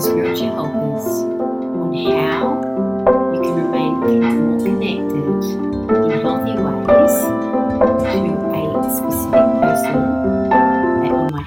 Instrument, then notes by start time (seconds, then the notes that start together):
felt piano
Already playing: F3
0.03 F2 A4
0.40 C3
0.73 A3
1.05 F4
1.40 C4
1.74 F3
2.05 C3 G4
2.41 C4
2.76 G3
3.06 C4 C5
3.40 F4
3.73 C4
4.02 A#2 A#4
4.33 D4
4.65 G3
4.97 D4
5.27 G3
5.59 D4
5.89 A2 A4
6.24 C4
6.58 G3
6.88 C4 D5
7.22 E4
7.53 C4
7.81 A2 C5
8.13 G3
8.43 E3
8.74 C4
9.03 E4
9.33 C4 E5
9.62 C3 F5
9.93 C4
10.24 G3
10.51 C4 A5
10.83 F4
11.11 C4